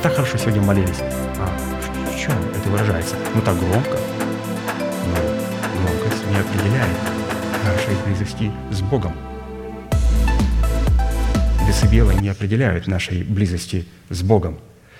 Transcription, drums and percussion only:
0.04 closed hi-hat soft
0.15 open hi-hat loud
0.27 closed hi-hat soft
0.39 closed hi-hat medium
0.51 closed hi-hat soft
0.63 open hi-hat loud
0.75 closed hi-hat soft
0.87 closed hi-hat medium
0.99 closed hi-hat soft
1.11 open hi-hat loud
1.23 closed hi-hat soft
1.35 closed hi-hat medium
1.47 closed hi-hat soft
1.58 open hi-hat loud
1.70 closed hi-hat soft
1.82 closed hi-hat medium
1.94 closed hi-hat soft
2.06 open hi-hat loud
2.18 closed hi-hat soft
2.30 clap soft
2.30 closed hi-hat medium
2.42 closed hi-hat soft
2.54 open hi-hat loud
2.66 closed hi-hat soft
2.77 clap soft
2.77 closed hi-hat medium
2.89 closed hi-hat soft
3.01 open hi-hat loud
3.13 closed hi-hat soft
3.25 clap soft
3.25 closed hi-hat medium
3.37 closed hi-hat soft
3.49 open hi-hat loud
3.61 closed hi-hat soft
3.73 clap medium
3.73 closed hi-hat medium
3.85 closed hi-hat soft
3.96 open hi-hat loud
4.08 closed hi-hat soft
4.20 clap medium
4.20 closed hi-hat medium
4.32 closed hi-hat soft
4.44 open hi-hat loud
4.56 closed hi-hat soft
4.68 clap medium
4.68 closed hi-hat medium
4.80 closed hi-hat soft
4.92 open hi-hat loud
5.04 closed hi-hat soft
5.16 clap medium
5.16 closed hi-hat medium
5.27 closed hi-hat soft
5.39 open hi-hat loud
5.51 closed hi-hat soft
5.63 clap medium
5.63 closed hi-hat medium
5.75 closed hi-hat soft
5.87 open hi-hat loud
5.99 closed hi-hat soft
6.11 clap medium
6.11 closed hi-hat medium
6.23 closed hi-hat soft
6.35 clap medium
6.35 open hi-hat loud
6.47 closed hi-hat soft
6.58 clap medium
6.58 closed hi-hat loud
6.70 closed hi-hat soft
6.82 clap medium
6.82 open hi-hat loud
6.94 closed hi-hat soft
7.06 clap medium
7.06 closed hi-hat medium
7.18 closed hi-hat soft
7.30 clap medium
7.30 open hi-hat loud
7.42 closed hi-hat soft
7.54 clap medium
7.54 closed hi-hat medium
7.66 closed hi-hat soft
7.78 clap medium
7.78 open hi-hat loud
7.89 closed hi-hat soft
9.92 kick loud
9.92 closed hi-hat loud
9.92 crash loud
9.92 ride medium
10.04 closed hi-hat soft
10.16 open hi-hat loud
10.28 closed hi-hat soft
10.39 kick loud
10.39 snare loud
10.39 closed hi-hat loud
10.39 ride medium
10.51 closed hi-hat soft
10.63 open hi-hat loud
10.75 closed hi-hat soft
10.87 kick loud
10.87 closed hi-hat loud
10.87 ride medium
10.99 closed hi-hat soft
11.11 open hi-hat loud
11.23 closed hi-hat soft
11.35 kick loud
11.35 snare loud
11.35 closed hi-hat loud
11.35 ride medium
11.47 closed hi-hat soft
11.59 open hi-hat loud
11.70 closed hi-hat soft
11.82 kick loud
11.82 closed hi-hat medium
11.82 ride medium
11.94 closed hi-hat soft
12.06 open hi-hat loud

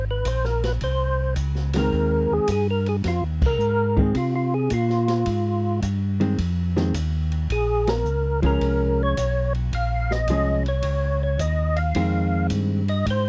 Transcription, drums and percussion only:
0.25 kick soft
0.25 hi-hat pedal medium
0.25 ride medium
0.44 snare soft
0.63 snare soft
0.63 ride soft
0.81 kick soft
0.81 ride medium
1.36 kick soft
1.36 hi-hat pedal soft
1.36 ride medium
1.55 snare soft
1.73 snare soft
1.73 ride medium
1.92 kick soft
2.48 kick soft
2.48 hi-hat pedal medium
2.48 ride medium
2.86 ride soft
3.04 kick soft
3.04 snare soft
3.04 ride medium
3.42 kick medium
3.42 crash medium
3.60 hi-hat pedal medium
3.97 kick medium
4.15 kick soft
4.15 ride medium
4.70 kick soft
4.70 hi-hat pedal medium
4.70 ride medium
4.89 snare soft
5.08 snare soft
5.08 ride soft
5.26 kick soft
5.26 ride medium
5.82 kick soft
5.82 hi-hat pedal medium
5.82 ride medium
6.21 ride soft
6.38 kick soft
6.38 ride medium
6.76 snare medium
6.94 kick soft
6.94 hi-hat pedal medium
6.94 ride medium
7.32 ride soft
7.50 kick soft
7.50 ride medium
7.87 snare medium
7.87 ride medium
8.05 hi-hat pedal soft
8.43 kick medium
8.43 ride soft
8.61 kick soft
8.61 ride medium
9.17 kick soft
9.17 hi-hat pedal medium
9.17 ride medium
9.55 ride soft
9.73 kick soft
9.73 ride medium
10.11 snare soft
10.28 kick soft
10.28 hi-hat pedal soft
10.28 ride medium
10.66 ride soft
10.83 kick soft
10.83 ride medium
11.39 kick soft
11.39 hi-hat pedal medium
11.39 ride medium
11.77 ride soft
11.95 kick soft
11.95 ride medium
12.50 kick soft
12.50 hi-hat pedal soft
12.50 ride medium
12.88 ride soft
13.06 kick soft
13.06 ride medium

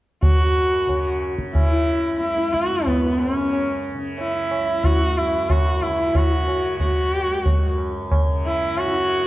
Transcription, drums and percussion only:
0.23 tabla tin medium
0.23 tabla ge medium
0.89 tabla tin medium
0.89 tabla ge medium
1.22 tabla na medium
1.39 tabla ke medium
1.55 tabla na medium
1.55 tabla ge medium
2.21 tabla te medium
2.37 tabla te medium
2.54 tabla ke medium
2.70 tabla te medium
2.87 tabla tin medium
2.87 tabla ge medium
3.20 tabla na soft
3.53 tabla na medium
4.18 tabla tin medium
4.51 tabla na medium
4.84 tabla tin medium
4.84 tabla ge medium
5.50 tabla na medium
5.50 tabla ge medium
5.82 tabla ge soft
6.15 tabla tin medium
6.15 tabla ge medium
6.48 tabla na medium
6.80 tabla tin medium
6.80 tabla ge medium
7.46 tabla tin medium
7.46 tabla ge medium
7.78 tabla na medium
8.11 tabla na medium
8.11 tabla ge medium
8.77 tabla na medium

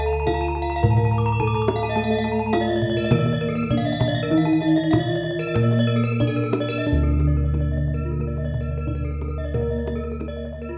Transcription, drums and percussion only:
0.27 kendang slap soft
0.27 kendang high medium
0.27 kendang low medium
0.56 kendang slap soft
0.83 kendang slap soft
0.83 kendang low medium
0.98 kendang slap soft
1.40 kendang low medium
1.68 kendang slap soft
1.68 kendang high medium
1.83 kendang slap soft
2.10 kendang slap soft
2.25 kendang slap soft
2.53 kendang slap soft
2.53 kendang high medium
2.82 kendang slap soft
2.82 kendang low medium
3.11 kendang slap soft
3.11 kendang high medium
3.11 kendang low loud
3.26 kendang slap soft
3.70 kendang low medium
4.01 kendang slap soft
4.01 kendang high medium
4.01 kendang low medium
4.46 kendang slap soft
4.62 kendang slap soft
4.77 kendang slap soft
4.93 kendang slap soft
4.93 kendang high medium
4.93 kendang low medium
5.24 kendang slap soft
5.55 kendang slap soft
5.55 kendang low loud
5.72 kendang slap soft
6.21 kendang slap soft
6.21 kendang low medium
6.53 kendang slap soft
6.53 kendang high medium
6.70 kendang slap soft
6.86 kendang high soft
6.86 kendang low soft
7.20 kendang high soft
7.36 kendang slap soft
7.54 kendang high soft
7.87 kendang slap soft
8.20 kendang slap soft
8.37 kendang slap soft
8.54 kendang slap soft
8.54 kendang low soft
8.88 kendang slap soft
8.88 kendang low soft
9.21 kendang slap soft
9.21 kendang high soft
9.38 kendang slap soft
9.54 kendang high soft
9.54 kendang low soft
9.87 kendang high soft
10.04 kendang slap soft
10.21 kendang high soft
10.54 kendang slap soft
10.71 kendang slap soft

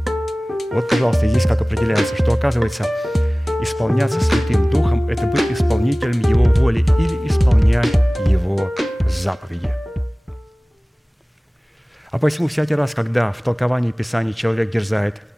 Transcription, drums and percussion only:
0.07 cross-stick medium
0.07 closed hi-hat medium
0.28 closed hi-hat medium
0.60 closed hi-hat medium
0.91 cross-stick loud
0.91 snare loud
0.91 clap medium
0.91 closed hi-hat medium
1.13 closed hi-hat medium
1.34 closed hi-hat medium
1.77 closed hi-hat medium
1.97 snare loud
1.97 clap loud
1.97 closed hi-hat medium
2.30 closed hi-hat medium
2.52 closed hi-hat medium
2.62 cross-stick loud
2.73 closed hi-hat medium
2.83 closed hi-hat medium
3.15 closed hi-hat medium
3.47 closed hi-hat medium
3.68 closed hi-hat medium
4.00 closed hi-hat medium
4.31 cross-stick loud
4.31 snare loud
4.31 clap loud
4.31 closed hi-hat medium
4.53 closed hi-hat medium
4.75 closed hi-hat medium
5.17 closed hi-hat medium
5.38 snare loud
5.38 clap loud
5.38 closed hi-hat medium
5.70 closed hi-hat medium
5.92 closed hi-hat medium
6.02 cross-stick loud
6.13 closed hi-hat medium
6.24 closed hi-hat medium
6.34 kick medium
6.45 kick medium
6.56 kick medium
6.56 closed hi-hat medium
6.87 kick medium
6.87 closed hi-hat medium
7.09 closed hi-hat medium
7.41 kick medium
7.41 closed hi-hat medium
7.51 kick loud
7.62 kick loud
7.73 closed hi-hat medium
7.83 snare loud
7.94 kick loud
7.94 closed hi-hat medium
8.15 closed hi-hat medium
8.26 kick medium
8.58 closed hi-hat medium
8.78 snare loud
8.78 clap loud
8.78 closed hi-hat medium
9.00 kick loud
9.11 closed hi-hat medium
9.32 closed hi-hat medium
9.53 closed hi-hat medium
9.64 kick loud
9.64 closed hi-hat medium
9.96 kick medium
9.96 closed hi-hat medium
10.28 kick medium
10.28 closed hi-hat medium
10.49 closed hi-hat soft
10.56 closed hi-hat medium
10.63 closed hi-hat medium
10.81 closed hi-hat medium

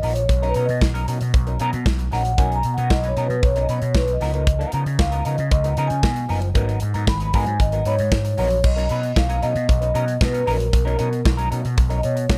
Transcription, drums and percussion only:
0.03 open hi-hat medium
0.15 closed hi-hat medium
0.29 kick loud
0.29 closed hi-hat medium
0.43 closed hi-hat soft
0.54 closed hi-hat medium
0.69 closed hi-hat soft
0.81 kick loud
0.81 snare loud
0.95 closed hi-hat medium
1.08 closed hi-hat medium
1.21 closed hi-hat medium
1.34 kick loud
1.34 closed hi-hat medium
1.47 closed hi-hat soft
1.60 closed hi-hat medium
1.73 closed hi-hat medium
1.86 kick loud
1.86 snare loud
1.99 closed hi-hat medium
2.12 snare soft
2.12 open hi-hat medium
2.25 closed hi-hat medium
2.38 kick loud
2.38 closed hi-hat medium
2.52 closed hi-hat soft
2.63 closed hi-hat medium
2.78 closed hi-hat soft
2.90 kick loud
2.90 snare loud
3.04 closed hi-hat medium
3.17 closed hi-hat medium
3.30 closed hi-hat soft
3.43 kick loud
3.43 closed hi-hat medium
3.56 closed hi-hat soft
3.69 closed hi-hat medium
3.82 closed hi-hat medium
3.95 kick loud
3.95 snare loud
4.08 closed hi-hat soft
4.21 snare soft
4.21 open hi-hat medium
4.34 closed hi-hat medium
4.47 kick loud
4.47 closed hi-hat medium
4.61 closed hi-hat soft
4.72 closed hi-hat medium
4.86 closed hi-hat medium
4.99 kick loud
4.99 snare loud
5.12 closed hi-hat medium
5.25 closed hi-hat medium
5.38 closed hi-hat soft
5.51 kick loud
5.51 closed hi-hat medium
5.64 closed hi-hat soft
5.77 closed hi-hat medium
5.90 closed hi-hat medium
6.03 kick loud
6.03 snare loud
6.16 closed hi-hat soft
6.29 open hi-hat medium
6.42 closed hi-hat medium
6.55 kick loud
6.55 closed hi-hat medium
6.69 closed hi-hat soft
6.80 closed hi-hat medium
6.94 closed hi-hat soft
7.07 kick loud
7.07 snare loud
7.20 closed hi-hat medium
7.33 kick medium
7.33 open hi-hat medium
7.46 closed hi-hat medium
7.60 kick loud
7.60 closed hi-hat medium
7.72 closed hi-hat soft
7.85 closed hi-hat medium
7.99 closed hi-hat medium
8.12 kick loud
8.12 snare loud
8.25 closed hi-hat medium
8.38 open hi-hat medium
8.50 closed hi-hat medium
8.64 kick loud
8.64 crash loud
8.78 closed hi-hat soft
8.89 closed hi-hat medium
9.03 closed hi-hat soft
9.16 kick loud
9.16 snare loud
9.30 closed hi-hat medium
9.43 closed hi-hat medium
9.56 closed hi-hat medium
9.69 kick loud
9.69 closed hi-hat medium
9.82 closed hi-hat soft
9.95 closed hi-hat medium
10.08 closed hi-hat medium
10.21 kick loud
10.21 snare loud
10.34 closed hi-hat soft
10.47 open hi-hat medium
10.60 closed hi-hat medium
10.73 kick loud
10.73 closed hi-hat medium
10.87 closed hi-hat soft
10.99 closed hi-hat medium
11.13 closed hi-hat soft
11.25 kick loud
11.25 snare loud
11.39 closed hi-hat medium
11.52 closed hi-hat medium
11.65 closed hi-hat medium
11.78 kick loud
11.78 closed hi-hat medium
11.90 closed hi-hat soft
12.03 closed hi-hat medium
12.17 closed hi-hat medium
12.30 kick loud
12.30 snare loud

